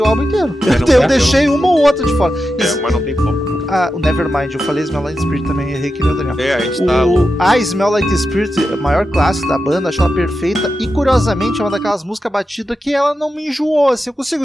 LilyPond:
<<
  \new Staff \with { instrumentName = "Vibraphone" } { \time 7/8 \key d \major \tempo 4 = 106 g'2. a'8 | b'4 a'2~ a'8 | g'2. g'8 | fis'4 b'8 a'2 |
g'2. g'8 | fis'2~ fis'8 e'8 d'8 | }
  \new Staff \with { instrumentName = "Marimba" } { \time 7/8 \key d \major cis'4 e'4 cis'8 cis'4 | d'4 fis'4 d'8 d'4 | cis'4 e'4 cis'8 cis'4 | d'4 fis'4 d'8 d'4 |
cis'4 e'4 cis'8 cis'4 | d'4 fis'4 d'8 d'4 | }
  \new Staff \with { instrumentName = "Double bass" } { \clef bass \time 7/8 \key d \major d,8 r4 d,8 e,4. | d,4. d,8 a,,4. | d,8 r4 d,8 e,4. | d,4. d,8 a,,4. |
d,8 r4 d,8 e,4. | d,4. d,8 a,,4. | }
  \new DrumStaff \with { instrumentName = "Drums" } \drummode { \time 7/8 <hh bd>8 hh8 <hh sn>8 <hh bd>8 <hh bd>8 hh8 hh8 | <hh bd>8 hh8 <hh sn>8 <hh bd sn>8 <hh bd>8 hh8 hh8 | <hh bd>8 hh8 <hh sn>8 <hh sn>8 hh8 <hh bd>8 hh8 | <hh bd>8 hh8 <hh sn>8 <hh bd>8 <hh bd>8 hh8 hh8 |
<hh bd>8 <hh sn>8 <hh sn>8 <hh bd>8 <hh bd>8 hh8 hh8 | <hh bd>8 <hh sn>8 <hh sn>8 <hh bd>8 <hh bd>8 hh8 hh8 | }
>>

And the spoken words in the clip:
o álbum inteiro. É, Eu, não te- eu deixei uma ou outra de fora. É, Is- mas não tem como. Ah, o Nevermind, eu falei Smell Like Spirit também, errei que nem o Daniel. É, a gente tá O, louco. a Smell Like Spirit, o maior clássico da banda, acho ela perfeita. E curiosamente, é uma daquelas músicas batidas que ela não me enjoou, assim, eu consigo